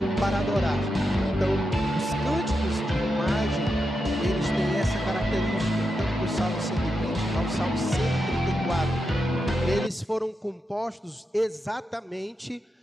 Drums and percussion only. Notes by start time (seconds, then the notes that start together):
0.17 snare, open hi-hat
0.56 kick
0.95 open hi-hat
1.15 kick
1.72 kick, open hi-hat
2.31 snare
2.50 open hi-hat
2.89 kick
3.28 snare, open hi-hat
3.67 kick
4.05 open hi-hat
4.25 kick
4.83 kick, open hi-hat
5.60 open hi-hat
5.99 kick
6.37 snare, open hi-hat
6.77 kick
7.15 open hi-hat
7.35 kick
7.93 kick, crash
8.51 snare
8.70 open hi-hat
9.09 kick
9.48 snare, open hi-hat